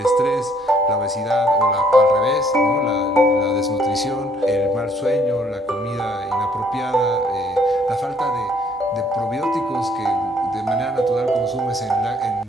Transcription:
0, 0, Header, 1, 2, 480
1, 0, Start_track
1, 0, Key_signature, 1, "major"
1, 0, Tempo, 624350
1, 38, Time_signature, 3, 2, 24, 8
1, 9556, End_track
2, 0, Start_track
2, 0, Title_t, "Music box"
2, 0, Program_c, 0, 10
2, 36, Note_on_c, 0, 71, 60
2, 37, Note_on_c, 0, 83, 95
2, 497, Note_off_c, 0, 83, 0
2, 502, Note_off_c, 0, 71, 0
2, 524, Note_on_c, 0, 74, 50
2, 526, Note_on_c, 0, 81, 90
2, 527, Note_on_c, 0, 79, 51
2, 969, Note_off_c, 0, 74, 0
2, 971, Note_off_c, 0, 79, 0
2, 982, Note_off_c, 0, 81, 0
2, 1003, Note_on_c, 0, 74, 50
2, 1003, Note_on_c, 0, 79, 95
2, 1119, Note_off_c, 0, 79, 0
2, 1131, Note_on_c, 0, 81, 96
2, 1239, Note_on_c, 0, 84, 115
2, 1243, Note_off_c, 0, 81, 0
2, 1356, Note_off_c, 0, 84, 0
2, 1369, Note_on_c, 0, 83, 96
2, 1445, Note_off_c, 0, 74, 0
2, 1481, Note_off_c, 0, 83, 0
2, 1482, Note_on_c, 0, 72, 76
2, 1482, Note_on_c, 0, 76, 52
2, 1483, Note_on_c, 0, 84, 115
2, 1486, Note_on_c, 0, 79, 52
2, 1923, Note_off_c, 0, 76, 0
2, 1925, Note_off_c, 0, 79, 0
2, 1936, Note_off_c, 0, 84, 0
2, 1940, Note_off_c, 0, 72, 0
2, 1954, Note_on_c, 0, 83, 105
2, 1958, Note_on_c, 0, 62, 75
2, 1958, Note_on_c, 0, 74, 52
2, 1961, Note_on_c, 0, 79, 52
2, 2402, Note_off_c, 0, 74, 0
2, 2403, Note_off_c, 0, 79, 0
2, 2411, Note_off_c, 0, 83, 0
2, 2418, Note_off_c, 0, 62, 0
2, 2429, Note_on_c, 0, 81, 94
2, 2430, Note_on_c, 0, 62, 72
2, 2433, Note_on_c, 0, 72, 50
2, 2433, Note_on_c, 0, 78, 50
2, 2881, Note_off_c, 0, 72, 0
2, 2881, Note_off_c, 0, 78, 0
2, 2891, Note_off_c, 0, 81, 0
2, 2896, Note_off_c, 0, 62, 0
2, 2919, Note_on_c, 0, 67, 57
2, 2921, Note_on_c, 0, 79, 80
2, 3387, Note_off_c, 0, 67, 0
2, 3400, Note_on_c, 0, 71, 38
2, 3403, Note_on_c, 0, 74, 45
2, 3856, Note_off_c, 0, 71, 0
2, 3857, Note_off_c, 0, 74, 0
2, 3859, Note_off_c, 0, 79, 0
2, 3882, Note_on_c, 0, 74, 43
2, 3884, Note_on_c, 0, 71, 38
2, 4339, Note_off_c, 0, 74, 0
2, 4340, Note_off_c, 0, 71, 0
2, 4373, Note_on_c, 0, 86, 88
2, 4374, Note_on_c, 0, 67, 56
2, 4610, Note_on_c, 0, 79, 43
2, 4835, Note_off_c, 0, 86, 0
2, 4855, Note_on_c, 0, 83, 74
2, 4856, Note_on_c, 0, 78, 37
2, 4996, Note_off_c, 0, 79, 0
2, 5093, Note_on_c, 0, 79, 45
2, 5094, Note_off_c, 0, 78, 0
2, 5315, Note_off_c, 0, 83, 0
2, 5331, Note_on_c, 0, 71, 40
2, 5333, Note_on_c, 0, 81, 76
2, 5476, Note_off_c, 0, 79, 0
2, 5572, Note_on_c, 0, 79, 50
2, 5716, Note_off_c, 0, 71, 0
2, 5783, Note_off_c, 0, 67, 0
2, 5793, Note_off_c, 0, 81, 0
2, 5809, Note_off_c, 0, 79, 0
2, 5814, Note_on_c, 0, 71, 55
2, 5818, Note_on_c, 0, 79, 84
2, 6049, Note_off_c, 0, 79, 0
2, 6059, Note_on_c, 0, 79, 42
2, 6295, Note_on_c, 0, 78, 36
2, 6295, Note_on_c, 0, 83, 76
2, 6441, Note_off_c, 0, 79, 0
2, 6530, Note_on_c, 0, 79, 47
2, 6535, Note_off_c, 0, 78, 0
2, 6769, Note_on_c, 0, 74, 44
2, 6915, Note_off_c, 0, 79, 0
2, 7007, Note_on_c, 0, 79, 50
2, 7153, Note_off_c, 0, 74, 0
2, 7221, Note_off_c, 0, 71, 0
2, 7221, Note_off_c, 0, 83, 0
2, 7248, Note_off_c, 0, 79, 0
2, 7249, Note_on_c, 0, 64, 56
2, 7249, Note_on_c, 0, 83, 81
2, 7494, Note_on_c, 0, 79, 47
2, 7708, Note_off_c, 0, 83, 0
2, 7720, Note_off_c, 0, 79, 0
2, 7730, Note_on_c, 0, 79, 81
2, 7731, Note_on_c, 0, 78, 42
2, 7961, Note_off_c, 0, 79, 0
2, 7968, Note_off_c, 0, 78, 0
2, 7970, Note_on_c, 0, 79, 51
2, 8205, Note_on_c, 0, 76, 43
2, 8205, Note_on_c, 0, 78, 82
2, 8351, Note_off_c, 0, 79, 0
2, 8440, Note_on_c, 0, 71, 55
2, 8587, Note_off_c, 0, 76, 0
2, 8652, Note_off_c, 0, 64, 0
2, 8664, Note_off_c, 0, 78, 0
2, 8671, Note_on_c, 0, 76, 90
2, 8673, Note_on_c, 0, 67, 64
2, 8681, Note_off_c, 0, 71, 0
2, 8910, Note_on_c, 0, 79, 55
2, 9135, Note_off_c, 0, 76, 0
2, 9141, Note_off_c, 0, 79, 0
2, 9150, Note_on_c, 0, 79, 90
2, 9153, Note_on_c, 0, 78, 44
2, 9382, Note_off_c, 0, 79, 0
2, 9391, Note_on_c, 0, 79, 53
2, 9395, Note_off_c, 0, 78, 0
2, 9556, Note_off_c, 0, 67, 0
2, 9556, Note_off_c, 0, 79, 0
2, 9556, End_track
0, 0, End_of_file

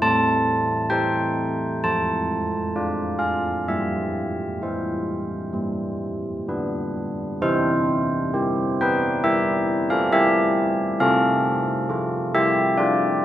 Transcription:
0, 0, Header, 1, 2, 480
1, 0, Start_track
1, 0, Key_signature, 0, "major"
1, 0, Tempo, 903614
1, 10, Time_signature, 4, 2, 24, 8
1, 1450, Tempo, 937500
1, 3850, Tempo, 887574
1, 7001, End_track
2, 0, Start_track
2, 0, Title_t, "Church bells"
2, 0, Program_c, 0, 14
2, 10, Note_on_c, 0, 81, 125
2, 12, Note_on_c, 0, 57, 74
2, 466, Note_off_c, 0, 81, 0
2, 472, Note_off_c, 0, 57, 0
2, 477, Note_on_c, 0, 79, 95
2, 482, Note_on_c, 0, 64, 52
2, 485, Note_on_c, 0, 72, 56
2, 940, Note_off_c, 0, 79, 0
2, 941, Note_off_c, 0, 64, 0
2, 942, Note_off_c, 0, 72, 0
2, 976, Note_on_c, 0, 81, 94
2, 979, Note_on_c, 0, 53, 54
2, 1443, Note_off_c, 0, 53, 0
2, 1465, Note_on_c, 0, 65, 50
2, 1465, Note_on_c, 0, 74, 54
2, 1674, Note_off_c, 0, 81, 0
2, 1685, Note_on_c, 0, 77, 83
2, 1916, Note_off_c, 0, 65, 0
2, 1916, Note_off_c, 0, 74, 0
2, 1918, Note_off_c, 0, 77, 0
2, 1938, Note_on_c, 0, 55, 60
2, 1938, Note_on_c, 0, 76, 76
2, 2401, Note_off_c, 0, 55, 0
2, 2417, Note_on_c, 0, 64, 48
2, 2422, Note_on_c, 0, 72, 51
2, 2874, Note_off_c, 0, 64, 0
2, 2877, Note_off_c, 0, 72, 0
2, 2885, Note_on_c, 0, 55, 58
2, 3354, Note_off_c, 0, 55, 0
2, 3356, Note_off_c, 0, 76, 0
2, 3372, Note_on_c, 0, 62, 47
2, 3375, Note_on_c, 0, 71, 50
2, 3827, Note_off_c, 0, 62, 0
2, 3829, Note_off_c, 0, 71, 0
2, 3849, Note_on_c, 0, 60, 71
2, 3852, Note_on_c, 0, 72, 111
2, 3855, Note_on_c, 0, 64, 80
2, 4321, Note_off_c, 0, 60, 0
2, 4345, Note_off_c, 0, 64, 0
2, 4348, Note_on_c, 0, 67, 65
2, 4351, Note_on_c, 0, 64, 55
2, 4558, Note_off_c, 0, 72, 0
2, 4603, Note_on_c, 0, 79, 105
2, 4610, Note_on_c, 0, 71, 82
2, 4818, Note_off_c, 0, 71, 0
2, 4822, Note_off_c, 0, 79, 0
2, 4830, Note_off_c, 0, 67, 0
2, 4835, Note_on_c, 0, 76, 102
2, 4836, Note_on_c, 0, 67, 70
2, 5164, Note_off_c, 0, 67, 0
2, 5171, Note_off_c, 0, 76, 0
2, 5194, Note_on_c, 0, 77, 93
2, 5199, Note_on_c, 0, 69, 68
2, 5299, Note_off_c, 0, 69, 0
2, 5304, Note_off_c, 0, 77, 0
2, 5314, Note_on_c, 0, 76, 115
2, 5317, Note_on_c, 0, 67, 84
2, 5758, Note_off_c, 0, 64, 0
2, 5761, Note_off_c, 0, 67, 0
2, 5762, Note_off_c, 0, 76, 0
2, 5789, Note_on_c, 0, 77, 122
2, 5792, Note_on_c, 0, 60, 78
2, 5796, Note_on_c, 0, 69, 99
2, 6246, Note_off_c, 0, 60, 0
2, 6265, Note_off_c, 0, 69, 0
2, 6271, Note_on_c, 0, 69, 62
2, 6273, Note_on_c, 0, 65, 58
2, 6478, Note_off_c, 0, 77, 0
2, 6515, Note_on_c, 0, 67, 86
2, 6515, Note_on_c, 0, 76, 117
2, 6726, Note_off_c, 0, 67, 0
2, 6733, Note_off_c, 0, 76, 0
2, 6748, Note_on_c, 0, 74, 96
2, 6750, Note_off_c, 0, 65, 0
2, 6757, Note_on_c, 0, 65, 71
2, 7001, Note_off_c, 0, 65, 0
2, 7001, Note_off_c, 0, 69, 0
2, 7001, Note_off_c, 0, 74, 0
2, 7001, End_track
0, 0, End_of_file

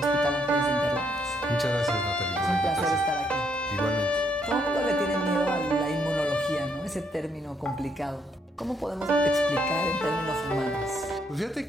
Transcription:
0, 0, Header, 1, 4, 480
1, 0, Start_track
1, 0, Tempo, 933126
1, 17, Time_signature, 4, 2, 24, 8
1, 1457, Tempo, 964630
1, 4337, Tempo, 949367
1, 5737, End_track
2, 0, Start_track
2, 0, Title_t, "Erhu"
2, 0, Program_c, 0, 110
2, 21, Note_on_c, 0, 74, 81
2, 241, Note_off_c, 0, 74, 0
2, 259, Note_on_c, 0, 74, 81
2, 499, Note_on_c, 0, 72, 75
2, 507, Note_off_c, 0, 74, 0
2, 736, Note_on_c, 0, 74, 84
2, 743, Note_off_c, 0, 72, 0
2, 973, Note_on_c, 0, 77, 81
2, 981, Note_off_c, 0, 74, 0
2, 1212, Note_on_c, 0, 79, 85
2, 1219, Note_off_c, 0, 77, 0
2, 1451, Note_off_c, 0, 79, 0
2, 1454, Note_on_c, 0, 79, 88
2, 1690, Note_on_c, 0, 72, 77
2, 1697, Note_off_c, 0, 79, 0
2, 1928, Note_on_c, 0, 74, 84
2, 1936, Note_off_c, 0, 72, 0
2, 2251, Note_off_c, 0, 74, 0
2, 2254, Note_on_c, 0, 77, 51
2, 2291, Note_on_c, 0, 74, 74
2, 2298, Note_off_c, 0, 77, 0
2, 2768, Note_on_c, 0, 72, 64
2, 2776, Note_off_c, 0, 74, 0
2, 2887, Note_on_c, 0, 74, 78
2, 2895, Note_off_c, 0, 72, 0
2, 3615, Note_off_c, 0, 74, 0
2, 4575, Note_on_c, 0, 74, 95
2, 4814, Note_on_c, 0, 72, 87
2, 4822, Note_off_c, 0, 74, 0
2, 5039, Note_on_c, 0, 69, 77
2, 5047, Note_off_c, 0, 72, 0
2, 5285, Note_on_c, 0, 67, 66
2, 5292, Note_off_c, 0, 69, 0
2, 5650, Note_off_c, 0, 67, 0
2, 5737, End_track
3, 0, Start_track
3, 0, Title_t, "Pipa"
3, 0, Program_c, 1, 105
3, 12, Note_on_c, 1, 62, 68
3, 236, Note_off_c, 1, 62, 0
3, 249, Note_on_c, 1, 62, 64
3, 474, Note_off_c, 1, 62, 0
3, 493, Note_on_c, 1, 60, 65
3, 717, Note_off_c, 1, 60, 0
3, 733, Note_on_c, 1, 62, 64
3, 956, Note_off_c, 1, 62, 0
3, 967, Note_on_c, 1, 65, 70
3, 1194, Note_off_c, 1, 65, 0
3, 1216, Note_on_c, 1, 67, 64
3, 1407, Note_off_c, 1, 67, 0
3, 1429, Note_on_c, 1, 69, 52
3, 1452, Note_off_c, 1, 69, 0
3, 1454, Note_on_c, 1, 67, 72
3, 1675, Note_off_c, 1, 67, 0
3, 1692, Note_on_c, 1, 60, 62
3, 1915, Note_off_c, 1, 60, 0
3, 1932, Note_on_c, 1, 62, 69
3, 2271, Note_off_c, 1, 62, 0
3, 2293, Note_on_c, 1, 62, 63
3, 2325, Note_off_c, 1, 62, 0
3, 2331, Note_on_c, 1, 62, 42
3, 2362, Note_off_c, 1, 62, 0
3, 2368, Note_on_c, 1, 62, 44
3, 2402, Note_off_c, 1, 62, 0
3, 2408, Note_on_c, 1, 62, 40
3, 2441, Note_off_c, 1, 62, 0
3, 2447, Note_on_c, 1, 62, 41
3, 2473, Note_off_c, 1, 62, 0
3, 2479, Note_on_c, 1, 62, 36
3, 2514, Note_off_c, 1, 62, 0
3, 2521, Note_on_c, 1, 62, 38
3, 2554, Note_off_c, 1, 62, 0
3, 2563, Note_on_c, 1, 62, 38
3, 2594, Note_off_c, 1, 62, 0
3, 2604, Note_on_c, 1, 62, 43
3, 2633, Note_off_c, 1, 62, 0
3, 2639, Note_on_c, 1, 62, 38
3, 2662, Note_off_c, 1, 62, 0
3, 2668, Note_on_c, 1, 62, 46
3, 2702, Note_off_c, 1, 62, 0
3, 2709, Note_on_c, 1, 62, 44
3, 2741, Note_off_c, 1, 62, 0
3, 2770, Note_on_c, 1, 60, 54
3, 2879, Note_off_c, 1, 60, 0
3, 2886, Note_on_c, 1, 62, 52
3, 3595, Note_off_c, 1, 62, 0
3, 4536, Note_on_c, 1, 65, 53
3, 4573, Note_off_c, 1, 65, 0
3, 4574, Note_on_c, 1, 62, 72
3, 4797, Note_off_c, 1, 62, 0
3, 4816, Note_on_c, 1, 60, 71
3, 5039, Note_off_c, 1, 60, 0
3, 5053, Note_on_c, 1, 57, 60
3, 5278, Note_off_c, 1, 57, 0
3, 5293, Note_on_c, 1, 55, 51
3, 5329, Note_off_c, 1, 55, 0
3, 5340, Note_on_c, 1, 55, 37
3, 5364, Note_off_c, 1, 55, 0
3, 5370, Note_on_c, 1, 55, 43
3, 5405, Note_off_c, 1, 55, 0
3, 5411, Note_on_c, 1, 55, 34
3, 5441, Note_off_c, 1, 55, 0
3, 5447, Note_on_c, 1, 55, 39
3, 5478, Note_off_c, 1, 55, 0
3, 5484, Note_on_c, 1, 55, 33
3, 5511, Note_off_c, 1, 55, 0
3, 5517, Note_on_c, 1, 55, 38
3, 5548, Note_off_c, 1, 55, 0
3, 5554, Note_on_c, 1, 55, 36
3, 5586, Note_off_c, 1, 55, 0
3, 5592, Note_on_c, 1, 55, 45
3, 5630, Note_off_c, 1, 55, 0
3, 5737, End_track
4, 0, Start_track
4, 0, Title_t, "Drums"
4, 3858, Note_on_c, 9, 76, 50
4, 3907, Note_off_c, 9, 76, 0
4, 4814, Note_on_c, 9, 76, 43
4, 4865, Note_off_c, 9, 76, 0
4, 5737, End_track
0, 0, End_of_file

